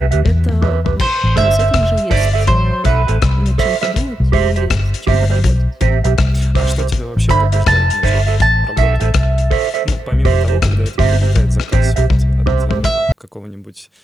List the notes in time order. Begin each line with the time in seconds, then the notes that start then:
Already playing: C2
0.11 D2 G4 B4 E5, closed hi-hat
0.26 E2, kick, high tom
0.49 mid tom
0.62 G4 B4 E5, mid tom
0.85 G4 B4 E5, floor tom
1.00 C5, kick, crash
1.24 A1
1.36 G1 A4 C5 E5, kick, closed hi-hat
1.59 A4 C5 E5, closed hi-hat
1.74 F1, kick, cross-stick, closed hi-hat
1.97 closed hi-hat
2.10 G1 A4 C5 D5 E5, kick, open hi-hat
2.33 A4 C5 E5
2.47 A1 C5, kick, closed hi-hat
2.84 B1 A4 B4 C5 E5, kick, closed hi-hat
3.07 A1 A4 C5 E5, closed hi-hat
3.22 C2, kick, cross-stick, closed hi-hat
3.46 closed hi-hat
3.58 A4 C5 E5, kick, open hi-hat
3.81 A4 C5 E5, cross-stick, closed hi-hat
3.96 kick, closed hi-hat
4.20 C2
4.32 F1 G4 C5 E5, kick, open hi-hat
4.56 G4 C5 E5, closed hi-hat
4.70 G1, kick, cross-stick, closed hi-hat
4.94 closed hi-hat
5.07 G1 G4 C5 E5, kick, open hi-hat
5.30 G4 C5 E5
5.44 B1, kick, closed hi-hat
5.81 A1 G4 C5 E5, kick, closed hi-hat
6.04 B1 G4 C5 E5, closed hi-hat
6.18 C2, kick, cross-stick, closed hi-hat
6.42 closed hi-hat
6.55 G4 C5 E5, kick, open hi-hat
6.78 G4 C5 E5, closed hi-hat
6.92 kick, closed hi-hat
7.17 A1
7.29 G1 A4 C5 E5 B5, kick, closed hi-hat
7.52 A4 C5 E5, closed hi-hat
7.66 F1 A5, kick, cross-stick, closed hi-hat
7.90 closed hi-hat
8.03 G1 A4 C5 E5, kick, open hi-hat
8.27 A4 C5 E5
8.40 A1 A5, kick, closed hi-hat
8.77 B1 A4 C5 E5, kick, closed hi-hat
9.00 A1 A4 C5 E5, closed hi-hat
9.14 C2, kick, cross-stick, closed hi-hat
9.38 closed hi-hat
9.50 A4 C5 E5, kick, open hi-hat
9.74 A4 C5 E5, closed hi-hat
9.88 kick, closed hi-hat
10.12 C2
10.25 F1 G4 C5 E5, kick, open hi-hat
10.48 G4 C5 E5, closed hi-hat
10.62 G1, kick, cross-stick, closed hi-hat
10.86 closed hi-hat
10.98 G1 G4 C5 E5, kick, open hi-hat
11.21 G4 C5 E5
11.35 B1, kick, closed hi-hat
11.60 cross-stick
11.72 A1 G4 C5 E5, kick, closed hi-hat
11.96 B1 G4 C5 E5, closed hi-hat
12.10 C2, kick, high tom
12.46 G4 C5 E5, mid tom
12.69 G4 C5 E5, floor tom
12.84 E5, kick, closed hi-hat
13.09 C2